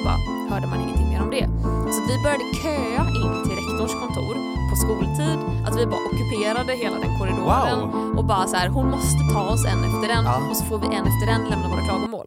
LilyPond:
<<
  \new Staff \with { instrumentName = "Violin" } { \time 9/8 \key a \minor \tempo 4. = 89 c'''8 b''8 a''8 gis''8 a''8 r4. b''8~ | b''8. c'''16 d'''4 e'''8. e'''16 d'''8 e'''8 d'''8 | c'''4 b''4 a''4. r8 b''8 | c'''8 d'''8 c'''4 a''8 a''8 gis''8 r4 |
r4. r16 c'''8 d'''8 e'''8 d'''4 c'''16~ | c'''32 c'''32 b''8 a''8 r8. b''4 a''8 c'''4 | }
  \new Staff \with { instrumentName = "Hammered dulcimer" } { \time 9/8 \key a \minor r8 <a c' f' a'>8 r8 <a c' f' a'>8 r8 <a d' f' a'>8 r8 <a d' f' a'>8 <a d' f' a'>8 | r8 <a c' e' a'>8 r8 <a c' e' a'>8 r8 <a c' e' a'>8 r8 <a c' e' a'>8 <a c' e' a'>8 | r8 <a c' f' a'>8 r8 <a c' f' a'>8 r8 <a d' f' a'>8 r8 <a d' f' a'>8 <a d' f' a'>8 | r8 <a c' e' a'>8 r8 <a c' e' a'>8 r8 <a c' e' a'>8 r8 <a c' e' a'>8 <a c' e' a'>8 |
r8 <a c' f' a'>8 r8 <a c' f' a'>8 r8 <a d' f' a'>8 r8 <a d' f' a'>8 <a d' f' a'>8 | r8 <a c' e' a'>8 r8 <a c' e' a'>8 r8 <a c' e' a'>8 r8 <a c' e' a'>8 <a c' e' a'>8 | }
  \new Staff \with { instrumentName = "Upright bass" } { \clef bass \time 9/8 \key a \minor f,,8 r8 c,4 d,4 a,,4. | a,,8 r8 e,4 a,,4 e,4. | f,,8 r8 c,4 d,4 a,,4. | a,,8 r8 e,4 a,,4 e,4. |
f,,8 r8 c,4 d,4 a,,4. | a,,8 r8 e,4 a,,4 e,4. | }
>>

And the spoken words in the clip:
bara hörde man ingenting mer om det. Så att vi började köa in till rektorns kontor på skoltid, att vi bara ockuperade hela den korridoren Wow. och bara så här, hon måste ta oss en efter en Ja. och så får vi en efter en lämna våra klagomål.